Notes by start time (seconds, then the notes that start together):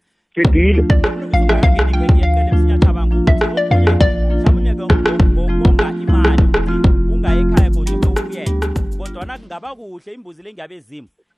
0.45 D2, kick
0.74 F3 A3 D4 F4
0.90 D2 D5, kick
1.04 cross-stick
1.33 A1 F3 A3 D4 F4 F5
1.49 E5, cross-stick
1.63 C2 F5, kick
1.79 cross-stick
1.92 F3 A3 D4 F4 G5
2.09 D2, kick
2.23 F5
2.51 D2 F3 A3 D4 F4
2.82 A#1, kick
3.11 F3 A#3 D4 F4
3.27 A#1 E5, kick
3.41 cross-stick
3.57 D5
3.70 F2 F3 A#3 D4 F4 F5
3.87 cross-stick
4.01 A#1 D5, kick
4.30 F3 A#3 D4 F4
4.46 A#1, kick
4.89 A#1 F3 A#3 D4 F4, kick, cross-stick
5.06 cross-stick
5.20 F1, kick
5.48 F3 A3 C4 F4
5.65 F1, kick
5.79 cross-stick
6.08 C2 F3 A3 C4 E4
6.25 cross-stick
6.38 E1, kick
6.54 cross-stick
6.67 F3 A3 C4 F4
6.84 F1, kick
7.27 F1 F3 A3 C4 F4
7.57 G1, kick, shaker
7.73 shaker
7.86 G3 B3 D4 G4, closed hi-hat, shaker
8.03 G1, kick, shaker
8.16 cross-stick, shaker
8.32 shaker
8.45 D2 G3 B3 D4 G4, closed hi-hat, shaker
8.62 cross-stick, shaker
8.76 G1, kick, shaker
8.92 shaker
9.05 G3 B3 D4 F4, closed hi-hat, shaker
9.21 G1, kick, shaker
9.35 snare, shaker
9.43 snare
9.51 snare, shaker
9.58 snare
9.64 G1 G3 B3 D4 G4, snare, closed hi-hat, shaker
9.73 snare
9.81 snare, shaker
9.88 snare